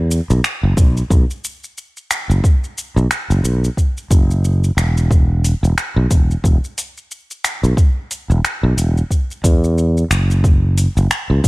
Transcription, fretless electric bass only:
0.00 0.19 E2 medium
0.30 0.39 B1 loud
0.63 0.73 F#1 loud
0.77 1.01 B1 medium
1.10 1.23 B1 loud
2.30 2.39 F#1 loud
2.96 3.06 B1 loud
3.30 3.39 F#1 loud
3.44 3.68 B1 medium
4.11 4.70 F#1 medium
4.77 5.53 E1 medium
5.63 5.72 E1 loud
5.96 6.06 B1 loud
6.44 6.57 E1 loud
7.63 7.73 B1 medium
8.30 8.39 E1 loud
8.63 8.73 B1 loud
8.77 9.01 E1 medium
9.44 10.03 E2 loud
10.11 10.86 F#1 loud
10.97 11.06 F#1 loud
11.30 11.39 C#2 medium
11.44 11.47 F#1 medium

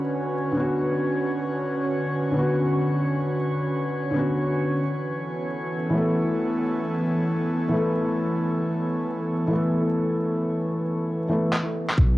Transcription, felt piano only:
0.00 0.50 D3 medium
0.00 0.53 B3 medium
0.00 0.55 C#4 medium
0.00 0.56 F#4 medium
0.52 2.30 D3 medium
0.52 2.32 B3 medium
0.57 2.34 C#4 medium
0.57 2.35 F#4 medium
2.31 4.09 D3 medium
2.31 4.11 B3 medium
2.37 4.13 C#4 medium
2.37 4.14 F#4 medium
4.11 4.79 D3 medium
4.11 4.80 B3 medium
4.16 4.81 C#4 medium
4.16 4.83 F#4 medium
5.90 7.67 E3 medium
5.90 7.69 A3 medium
5.95 7.71 B3 medium
5.95 7.72 A4 medium
7.68 9.46 E3 medium
7.68 9.48 A3 medium
7.74 9.50 B3 medium
7.74 9.51 A4 medium
9.47 11.26 E3 medium
9.47 11.28 A3 medium
9.52 11.29 B3 medium
9.52 11.30 A4 medium
11.28 11.52 E3 medium
11.28 11.52 A3 medium
11.28 11.53 B3 medium
11.28 11.54 A4 medium

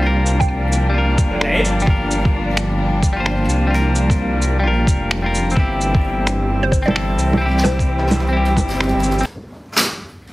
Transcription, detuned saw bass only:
0.00 1.19 C2 medium
1.18 1.54 F1 medium
1.56 1.86 G1 medium
1.87 3.47 G1 medium
3.48 4.65 C2 medium
4.64 4.86 A#1 loud
4.87 5.55 F1 medium
5.57 7.17 G1 loud
7.17 8.58 C2 medium
8.57 8.93 G1 medium
8.94 9.25 G1 medium

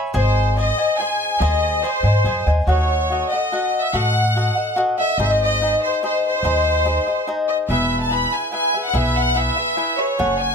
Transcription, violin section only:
0.14 0.54 C5 medium
0.57 0.96 D#5 medium
0.99 1.41 G#5 medium
1.42 1.83 D#5 medium
1.86 2.48 C5 medium
2.68 3.27 C#5 medium
3.32 3.80 D#5 medium
3.81 3.94 E5 medium
3.94 4.77 F#5 medium
4.98 5.17 E5 medium
5.18 5.24 D#5 medium
5.25 5.30 E5 medium
5.31 5.41 D#5 medium
5.42 5.80 D#5 loud
5.84 6.02 C5 medium
6.03 6.22 C5 medium
6.26 7.25 C5 loud
7.48 7.58 D#5 medium
7.69 7.98 E5 medium
8.02 8.12 A5 medium
8.14 8.33 B5 medium
8.35 8.53 G#5 medium
8.54 8.82 G#5 medium
8.86 8.95 F#5 medium
8.98 9.17 E5 medium
9.17 9.37 F#5 loud
9.37 9.99 E5 loud
9.98 10.40 C#5 medium
10.40 10.54 G#5 medium

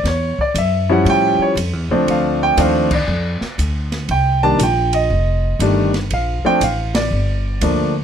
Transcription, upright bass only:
0.04 0.35 E2 medium
0.38 muted upright bass stroke soft
0.54 1.04 F#2 medium
1.05 1.37 A2 medium
1.39 muted upright bass stroke soft
1.55 1.73 F2 medium
1.73 1.89 E2 medium
1.89 2.06 C#2 medium
2.07 2.56 D2 medium
2.57 3.06 D#2 medium
3.08 3.39 F2 medium
3.41 muted upright bass stroke soft
3.58 4.07 D2 medium
4.09 4.58 C2 medium
4.59 5.08 A#1 loud
5.10 5.59 F1 medium
5.59 6.09 G1 medium
6.11 6.42 A#1 medium
6.44 muted upright bass stroke soft
6.61 7.10 A1 medium
7.11 7.60 G1 medium
7.61 8.03 D2 medium

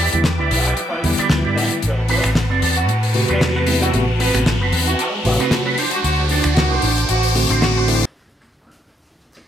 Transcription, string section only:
0.00 1.82 B4 medium
0.00 1.82 E5 medium
0.00 1.82 G5 medium
0.00 1.82 D6 medium
1.83 5.74 B4 medium
1.83 8.05 F#5 medium
1.83 8.05 A5 medium
5.78 8.05 C5 medium
5.78 8.05 D6 medium

